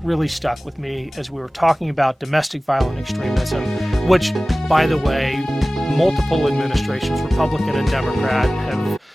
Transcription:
0.56 closed hi-hat
1.12 closed hi-hat
1.68 closed hi-hat
2.25 closed hi-hat
2.80 G#1 B3 D#4 F#4 G#4 D#5, kick, closed hi-hat
2.96 muted clean electric guitar stroke
3.09 G#2, muted clean electric guitar stroke, closed hi-hat
3.23 G#2 B3 F#4 G#4, closed hi-hat
3.37 G#1, kick, snare, clap, closed hi-hat
3.51 B3 F#4 G#4
3.65 G#2 F#4 G#4, open hi-hat
3.80 G#2, muted clean electric guitar stroke, closed hi-hat
3.93 G#1 B3 F#4 G#4, kick, closed hi-hat
4.07 muted clean electric guitar stroke
4.20 G#2, muted clean electric guitar stroke, closed hi-hat
4.35 B3 F#4 G#4, closed hi-hat
4.49 D#2 F#4 F#5, kick, snare, clap, closed hi-hat
4.64 muted clean electric guitar stroke, snare
4.77 C2 B3 F#4 G#4, closed hi-hat
4.92 muted clean electric guitar stroke, closed hi-hat
5.05 C#2 B3 E4 G#4 G#5, kick, closed hi-hat
5.33 C#3, muted clean electric guitar stroke, closed hi-hat
5.48 C#3 B3 E4 G#4, closed hi-hat
5.61 C#2, muted clean electric guitar stroke, kick, snare, clap, closed hi-hat
5.76 B3 E4 G#4
5.89 C#3 B3 E4 G#4, open hi-hat
6.05 C#3, closed hi-hat
6.18 C#2, muted clean electric guitar stroke, kick, closed hi-hat
6.34 B3 E4 G#4
6.46 C#3 B3 E4 G#4, closed hi-hat
6.61 closed hi-hat
6.74 G#2, muted clean electric guitar stroke, kick, snare, clap, closed hi-hat
6.90 muted clean electric guitar stroke
7.03 G1 B3 E4 G#4, closed hi-hat
7.17 B3 E4 G#4, closed hi-hat
7.30 G#1 D#3 G#3 B3 F#4 G#4 A#4 A#5, kick, closed hi-hat, muted conga
7.45 muted clean electric guitar stroke, closed hi-hat
7.59 G#2, muted clean electric guitar stroke, closed hi-hat, muted conga
7.73 G#2 B3 F#4 G#4, closed hi-hat
7.87 G#1, kick, snare, clap, closed hi-hat, high conga
8.03 B3 F#4 G#4
8.15 G#2 B3 F#4 G#4, open hi-hat, low conga
8.30 G#2, closed hi-hat
8.43 G#1 B3 F#4 G#4, kick, closed hi-hat
8.71 G#2, muted clean electric guitar stroke, closed hi-hat
8.85 B3 F#4 G#4, closed hi-hat

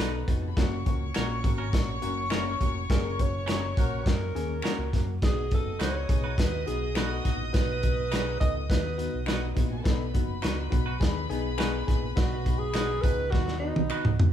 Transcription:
Already playing: B1 D#4 F#4 B4 B5
0.00 B3 D#4 F#4 A4 B4
0.27 F1 B3 D#4 F#4 F#5, kick, closed hi-hat
0.36 G#4 G#5
0.42 A4 A5
0.48 B4 B5
0.56 F#1 A#3 C#4 F#4 C#5 C#6, kick, snare, closed hi-hat
0.86 C#2 A#3 C#4 F#4, kick, closed hi-hat
1.14 A#1 A#3 C#4 F#4 A#4, finger snap, snare, closed hi-hat
1.44 G#1 A#3 C#4 F#4, kick, closed hi-hat
1.58 C#4 F#4 A#4
1.73 A#1 A#3 C#4 F#4, kick, snare, closed hi-hat
2.02 F#1 A#3 C#4 F#4, closed hi-hat
2.30 A#3 C#4 E4 F#4 A#4, finger snap, snare, closed hi-hat
2.60 F1 A#3 C#4 F#4, kick, closed hi-hat
2.90 F#1 A#3 C#4 G#4 A#4, kick, snare, closed hi-hat
3.19 A#3 C#4 F#4 C#5, kick, closed hi-hat
3.46 A#3 C#4 F#4 A#4, finger snap, snare, closed hi-hat
3.77 A#1 A#3 C#4 F#4 A#4, kick, closed hi-hat
4.06 F#2 A#3 C#4 F#4 A#4, kick, snare, closed hi-hat
4.35 D#2 A#3 C#4 G#4, closed hi-hat
4.62 A#3 C#4 F#4 A#4, finger snap, muted fingered electric bass stroke, snare, closed hi-hat
4.78 C#2
4.93 F#2 A#3 C#4 F#4, kick, snare, closed hi-hat
5.22 B1 B3 D#4 F#4 G#4 D#5 D#6, kick, snare, closed hi-hat
5.51 F#1 B3 D#4 F#4 A4, kick, closed hi-hat
5.79 C#2 B3 D#4 F#4 B4 C#5, finger snap, snare, closed hi-hat
6.09 B1 B3 D#4 G#4, kick, closed hi-hat
6.24 D#4 F#4 B4
6.37 D#2 B3 D#4 F#4 B4, kick, snare, closed hi-hat
6.66 B1 B3 D#4 F#4 G#4, closed hi-hat
6.95 B3 D#4 F#4 A4 B4, finger snap, snare, closed hi-hat
7.23 A#1 B3 D#4 F#4, kick, snare, closed hi-hat
7.53 B1 B3 D#4 F#4 B4, kick, snare, closed hi-hat
7.82 B3 D#4 F#4, kick, closed hi-hat
8.11 B3 D#4 F#4 G#4 B4, finger snap, snare, closed hi-hat
8.40 C#2 B3 D#4 A4 D#5, kick, closed hi-hat
8.69 D#2 B3 D#4 F#4 B4, kick, snare, closed hi-hat
8.97 B3 D#4 F#4, closed hi-hat
9.14 B1
9.26 B3 D#4 F#4 B4, finger snap, snare, closed hi-hat
9.55 A#1 B3 D#4 E4 F#4 E5, kick, closed hi-hat
9.62 F#4 F#5
9.71 G#4 G#5
9.78 A4 A5
9.84 B1 B3 D#4 A4 B4 B5, kick, snare, closed hi-hat
10.14 F#1 B3 D#4 F#4, kick, closed hi-hat
10.42 C#2 B3 D#4 F#4 B4, finger snap, snare, closed hi-hat
10.70 B1 B3 D#4 F#4, kick, closed hi-hat
10.86 D#4 F#4 B4
11.00 D#2 B3 D#4 G#4, kick, snare, closed hi-hat
11.29 B1 B3 D#4 G#4, closed hi-hat
11.58 B3 D#4 F#4 G#4 B4, finger snap, snare, closed hi-hat
11.87 A#1 B3 D#4 G#4, kick, snare, closed hi-hat
12.15 B1 B3 D#4 F#4, kick, snare, closed hi-hat
12.45 B3 D#4 F#4, kick, closed hi-hat
12.59 G#4
12.74 B3 D#4 F#4 B4, finger snap, snare, closed hi-hat
13.02 C#2 B3 D#4 F#4 G#4 B4, kick, closed hi-hat
13.31 D#2 B3 D#4 F#4, kick, snare
13.48 snare
13.60 B3 D#4 F#4
13.76 B1, high tom
13.90 B3 D#4 F#4 B4, finger snap
14.05 C#2, mid tom
14.19 D2 B3 D#4 F#4, floor tom

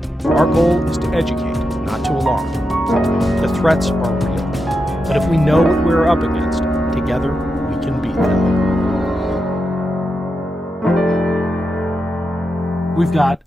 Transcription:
0.24 D#2 D#3 C#4 D#4 F#4
0.30 A#4 D#5
2.04 F#5
2.26 A#5
2.71 C#6
2.89 F#1 F#2 A#3 E4 F#4
2.94 G#4 D#5
4.67 G#5
5.11 E5
5.52 D#2 D#3 C#4 D#4 F#4
5.57 A#4 C#5
5.66 D#5
8.17 F#1 F#2 A#3 E4 F#4
8.22 G#4 D#5
10.82 A3 D#4
10.86 F1 F2 F4 G4 C5
10.96 D5

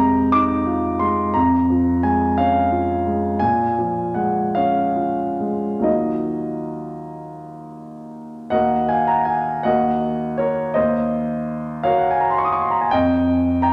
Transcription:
Already playing: F2 C3 G#3 G5 A#5
0.32 D#4 D6
0.67 F4
0.99 G#3 C6
1.34 F2 A#5
1.70 F3
2.03 G#3 G#5
2.38 C#4 F5
2.72 F4
3.07 G#3
3.39 A#2 G#5
3.79 F3
4.14 G#3 F#5
4.55 C#4 F5
4.96 F4
5.40 G#3
5.79 D#2 F#3 D#4 F4
5.83 A#4 D#5
8.50 D#2 F#4 A#4 D#5 F#5
8.89 F5 G#5
9.07 F#5 A#5
9.25 F5 G#5
9.63 D#2 F#4 A#4 D#5 F#5
10.38 A#4 C#5
10.74 D#2 C5 D#5
11.83 F#4 A#4 C#5 F5
11.98 F#5
12.11 G#5
12.21 A#5
12.31 C6
12.38 C#6
12.45 D#6
12.53 C#6
12.62 C6
12.71 A#5
12.81 G#5
12.91 F2 D#5 G5
13.62 G5 A#5

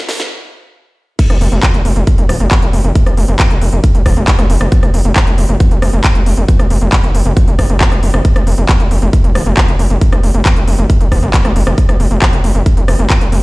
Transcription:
0.09 snare, open hi-hat
0.20 snare, closed hi-hat
1.19 kick, closed hi-hat, crash
1.30 F1, cross-stick, closed hi-hat
1.41 F1, open hi-hat
1.52 F1, closed hi-hat
1.63 kick, clap, closed hi-hat
1.74 F1, closed hi-hat
1.85 F1, open hi-hat
1.96 F1, closed hi-hat
2.07 kick, closed hi-hat
2.18 F1, closed hi-hat
2.29 D1, cross-stick, open hi-hat
2.40 F1, closed hi-hat
2.51 kick, clap, closed hi-hat
2.62 F1, closed hi-hat
2.73 F1, open hi-hat
2.84 F1, closed hi-hat
2.95 kick, closed hi-hat
3.06 F1, cross-stick, closed hi-hat
3.17 F1, open hi-hat
3.28 F1, closed hi-hat
3.39 kick, clap, closed hi-hat
3.51 F1, closed hi-hat
3.62 F1, open hi-hat
3.73 F1, closed hi-hat
3.84 kick, closed hi-hat
3.95 F1, closed hi-hat
4.06 D1, kick, cross-stick, open hi-hat
4.17 F1, closed hi-hat
4.28 kick, clap, closed hi-hat
4.39 F1, cross-stick, closed hi-hat
4.50 F1, open hi-hat
4.61 F1, cross-stick, closed hi-hat
4.72 kick, closed hi-hat
4.83 F1, cross-stick, closed hi-hat
4.94 F1, open hi-hat
5.05 F1, closed hi-hat
5.16 kick, clap, closed hi-hat
5.27 F1, closed hi-hat
5.38 F1, open hi-hat
5.49 F1, closed hi-hat
5.60 kick, closed hi-hat
5.71 F1, closed hi-hat
5.82 F1, cross-stick, open hi-hat
5.93 F1, closed hi-hat
6.04 kick, clap, closed hi-hat
6.15 F1, closed hi-hat
6.26 F1, open hi-hat
6.37 F1, closed hi-hat
6.48 kick, closed hi-hat
6.59 F1, cross-stick, closed hi-hat
6.70 F1, open hi-hat
6.82 F1, closed hi-hat
6.93 kick, clap, closed hi-hat
7.04 F1, closed hi-hat
7.15 F1, open hi-hat
7.26 F1, closed hi-hat
7.37 kick, closed hi-hat
7.48 F1, closed hi-hat
7.59 F1, kick, cross-stick, open hi-hat
7.70 F1, closed hi-hat
7.81 kick, clap, closed hi-hat
7.92 F1, cross-stick, closed hi-hat
8.03 F1, open hi-hat
8.14 F1, cross-stick, closed hi-hat
8.25 kick, closed hi-hat
8.36 F1, cross-stick, closed hi-hat
8.47 F1, open hi-hat
8.58 F1, closed hi-hat
8.69 kick, clap, closed hi-hat
8.80 F1, closed hi-hat
8.91 F1, open hi-hat
9.02 F1, closed hi-hat
9.13 kick, closed hi-hat
9.24 F1, closed hi-hat
9.35 D1, cross-stick, open hi-hat
9.46 F1, closed hi-hat
9.57 kick, clap, closed hi-hat
9.68 F1, closed hi-hat
9.79 F1, open hi-hat
9.90 F1, closed hi-hat
10.01 kick, closed hi-hat
10.12 F1, cross-stick, closed hi-hat
10.23 F1, open hi-hat
10.34 F1, closed hi-hat
10.46 kick, clap, closed hi-hat
10.56 F1, closed hi-hat
10.68 F1, open hi-hat
10.79 F1, closed hi-hat
10.90 kick, closed hi-hat
11.01 F1, closed hi-hat
11.12 D1, kick, cross-stick, open hi-hat
11.23 F1, closed hi-hat
11.34 kick, clap, closed hi-hat
11.45 F1, cross-stick, closed hi-hat
11.56 F1, open hi-hat
11.67 F1, cross-stick, closed hi-hat
11.78 kick, closed hi-hat
11.89 F1, cross-stick, closed hi-hat
12.00 F1, open hi-hat
12.11 F1, closed hi-hat
12.22 kick, clap, closed hi-hat
12.33 F1, closed hi-hat
12.44 F1, open hi-hat
12.55 F1, closed hi-hat
12.66 kick, closed hi-hat
12.77 F1, closed hi-hat
12.88 F1, cross-stick, open hi-hat
12.99 F1, closed hi-hat
13.10 kick, clap, closed hi-hat
13.21 F1, closed hi-hat
13.32 F1, open hi-hat

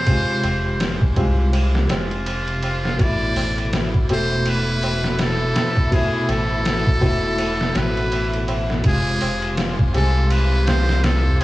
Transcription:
Already playing: C3 G#3 G#4 C5
0.06 C3 G#3, kick, ride, tabla na
0.10 F4
0.28 tabla na
0.43 F1, ride, tabla na, tabla ge
0.66 tabla na
0.80 snare, ride, tabla na
1.01 kick, tabla na
1.16 C2 C3 G#3 F4, kick, ride, tabla na
1.38 tabla na
1.53 ride, tabla na
1.75 snare, tabla na
1.89 F1 F4, snare, ride, tabla na
2.11 ride, tabla na
2.26 ride, tabla na
2.48 ride, tabla na
2.63 ride, tabla na
2.85 snare, tabla na, tabla ge
2.98 A1 B2 A3 E4 D5, kick, ride, tabla na
3.04 E4
3.23 tabla na
3.36 A1, open hi-hat, tabla na, tabla ge
3.58 ride, tabla na
3.73 snare, ride, tabla na
3.94 kick, tabla na
4.09 E1 B2 A3 A4 C5, ride, tabla na
4.31 tabla na
4.46 B4, ride, tabla na
4.68 tabla na
4.83 ride, tabla na, tabla ge
5.04 snare, tabla na
5.19 A4, snare, ride, tabla na
5.42 tabla na, tabla ge
5.56 snare, ride, tabla na
5.77 kick, tabla na
5.91 B2 A3 G#4, kick, ride, tabla na
5.96 E4
6.14 tabla na
6.29 A1 A4, ride, tabla na, tabla ge
6.51 tabla na
6.65 snare, ride, tabla na
6.87 kick, tabla na
7.01 E1 B2 A3 E4, kick, ride, tabla na
7.24 tabla na
7.38 ride, tabla na
7.61 snare
7.75 A1 B4, snare, ride, tabla na
7.97 ride, tabla na
8.12 ride, tabla na
8.33 ride, tabla na
8.48 ride, tabla na
8.70 snare, tabla na, tabla ge
8.83 F1 C3 F3 G#3 F4 G#4, kick, ride, tabla na
8.88 F4
9.07 tabla na
9.21 F1, open hi-hat, tabla na, tabla ge
9.42 ride, tabla na
9.57 snare, ride, tabla na
9.79 kick, tabla na
9.94 C2 C3 G#3 G#4 A4, ride, tabla na
10.17 tabla na
10.30 B4, ride, tabla na
10.53 tabla na
10.67 C5, snare, ride, tabla na, tabla ge
10.89 snare, tabla na
11.04 A4, snare, ride, tabla na
11.26 tabla na, tabla ge

